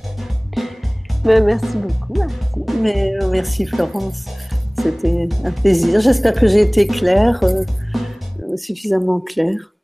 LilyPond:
<<
  \new Staff \with { instrumentName = "Fingered electric bass" } { \clef bass \time 4/4 \key g \major \tempo 4 = 114 g,,8 r16 g,,16 r8 fis,,8 g,,8. a,,8. b,,8 | c,8 r16 c,8. b,,8 c,8. d,8. b,,8 | c,8 r16 c,8. b,,8 c,8. d,16 c,8. c,16 | g,,8 r16 g,,8. fis,,8 g,,8. a,,8. fis,,8 | }
  \new DrumStaff \with { instrumentName = "Drums" } \drummode { \time 4/4 hh16 <hh sn>16 <hh bd>8 <hh sn>8 <hh bd>8 <hh bd>16 sn16 <hh bd>16 hh16 <hh sn>8 <hh bd>8 | <hh bd>16 <hh sn>16 <hh bd>8 <hh sn>8 <hh bd>8 <hh bd>16 sn16 <hh bd>8 <hh sn>8 hh8 | hh16 hh16 <hh bd>8 <hh sn>8 <hh bd>8 <hh bd>16 sn16 <hh bd>16 hh16 <hh sn>8 <hh bd>8 | <hh bd>16 hh16 <hh bd>8 <hh sn>8 <hh bd>8 <hh bd>8 <hh bd>8 <hh sn>8 hh8 | }
>>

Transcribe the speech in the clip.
Ben, merci beaucoup, Martine. Mais, merci, Florence. C'était un plaisir. J'espère que j'ai été claire, euh, suffisamment claire.